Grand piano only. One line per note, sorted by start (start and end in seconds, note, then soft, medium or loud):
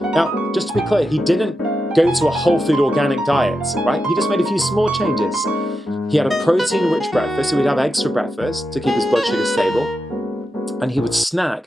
0.00 0.19 G#3 medium
0.00 0.19 A#3 soft
0.00 0.19 B3 soft
0.00 0.19 C#4 soft
0.00 0.19 F#4 medium
0.00 0.17 F#5 medium
0.13 0.22 A#5 loud
0.26 0.33 D#6 medium
0.32 0.61 G#3 medium
0.32 0.61 A#3 soft
0.32 0.61 B3 soft
0.32 0.61 C#4 medium
0.32 0.62 F#4 medium
0.37 0.67 C#6 medium
0.69 0.76 G#5 medium
0.74 1.11 A#1 medium
0.74 0.94 G5 medium
1.17 1.46 G#3 medium
1.17 1.47 A#3 soft
1.17 1.46 C4 soft
1.17 1.47 C#4 soft
1.17 1.47 D#4 medium
1.59 1.89 G#3 medium
1.59 1.89 A#3 soft
1.59 1.89 C4 medium
1.59 1.89 C#4 medium
1.59 1.89 D#4 medium
1.64 1.89 F5 medium
1.91 2.04 G5 medium
2.04 2.40 F1 medium
2.04 2.18 G#5 medium
2.21 2.33 A#5 loud
2.35 2.47 G#5 medium
2.46 2.74 G#3 medium
2.46 2.74 A#3 soft
2.46 2.74 C4 medium
2.46 2.75 C#4 soft
2.46 2.75 D#4 medium
2.46 2.74 G5 medium
2.73 2.87 C6 loud
2.88 3.16 G#3 medium
2.88 3.17 A#3 soft
2.88 3.17 C4 medium
2.88 3.17 C#4 soft
2.88 3.17 D#4 medium
2.93 3.17 C#6 medium
3.18 3.31 A#5 medium
3.31 3.67 F1 medium
3.31 3.67 F2 medium
3.31 3.58 C6 medium
3.60 3.73 F5 medium
3.73 4.02 G#3 medium
3.73 4.02 A#3 medium
3.73 4.02 C4 soft
3.73 4.02 C#4 soft
3.73 4.02 D#4 medium
3.73 4.01 G#5 medium
4.04 4.15 C6 loud
4.17 4.45 G#3 medium
4.17 4.45 A#3 medium
4.17 4.45 C4 medium
4.17 4.45 C#4 medium
4.17 4.45 D#4 medium
4.17 4.19 C6 medium
4.21 4.45 C#6 loud
4.45 4.58 A#5 medium
4.58 4.94 F1 medium
4.58 4.86 C6 medium
4.88 5.01 C#6 loud
5.01 5.30 G#3 medium
5.01 5.30 A#3 medium
5.01 5.30 C4 medium
5.01 5.30 C#4 soft
5.01 5.30 D#4 medium
5.01 5.16 C6 medium
5.19 5.30 A#5 medium
5.34 5.45 C6 loud
5.44 5.72 G#3 medium
5.44 5.72 A#3 soft
5.44 5.72 C4 medium
5.44 5.72 C#4 soft
5.44 5.73 D#4 medium
5.44 5.62 C#6 loud
5.86 6.22 G#2 medium
5.86 6.22 G#3 medium
6.27 6.56 G#3 soft
6.27 6.57 A#3 soft
6.27 6.56 B3 soft
6.27 6.56 C#4 soft
6.27 6.57 F#4 medium
6.70 6.99 G#3 soft
6.70 6.99 A#3 soft
6.70 6.99 B3 soft
6.70 6.99 C#4 soft
6.70 6.99 F#4 medium
7.12 7.49 D#2 medium
7.12 7.49 D#3 medium
7.53 7.83 G#3 soft
7.53 7.83 A#3 soft
7.53 7.84 B3 soft
7.53 7.84 C#4 soft
7.53 7.84 F#4 medium
7.97 8.26 G#3 soft
7.97 8.26 A#3 soft
7.97 8.26 B3 soft
7.97 8.27 C#4 soft
7.97 8.27 F#4 medium
8.40 8.77 D#2 medium
8.83 9.12 G#3 soft
8.83 9.12 A#3 soft
8.83 9.12 B3 soft
8.83 9.12 C#4 soft
8.83 9.12 F#4 medium
9.26 9.55 G#3 medium
9.26 9.55 A#3 soft
9.26 9.55 B3 soft
9.26 9.56 C#4 soft
9.26 9.56 F#4 medium
9.69 10.06 D#2 medium
10.10 10.39 G#3 soft
10.10 10.40 A#3 soft
10.10 10.40 B3 soft
10.10 10.40 C#4 soft
10.10 10.40 F#4 soft
10.54 10.83 G#3 soft
10.54 10.83 A#3 soft
10.54 10.83 B3 soft
10.54 10.83 C#4 soft
10.54 10.83 F#4 soft
10.97 11.24 A#1 medium
10.97 11.24 A#2 medium